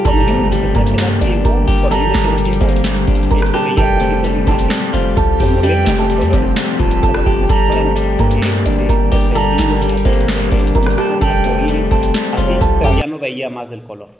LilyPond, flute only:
\new Staff \with { instrumentName = "Flute" } { \time 4/4 \key g \minor \tempo 4 = 129 bes''4 r2. | bes''4 r2 r8 a''8 | g''4 r2. | g''4 r4. a''4. |
bes''4 r2. | bes''4 r2 r8 a''8 | g''4 r2. | }